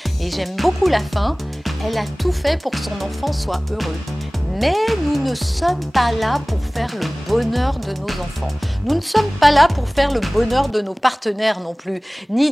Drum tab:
CC |x---------------|----------------|----------------|----------------|
HH |x-xxx-xxx-xxxxxx|x-xxx-xxx-xxxxxx|x-xxx-xxx-xxxxxx|x-xxx-xxx-xxxxxx|
SD |----o-------o---|----o-------o---|----o-------o---|---oo-------o---|
BD |o-------o-------|o-------o-------|o-------o-------|o-------o-------|

CC |----------------|
HH |x-xxx-xxx-xxxxxx|
SD |----o-------o---|
BD |o-------o-------|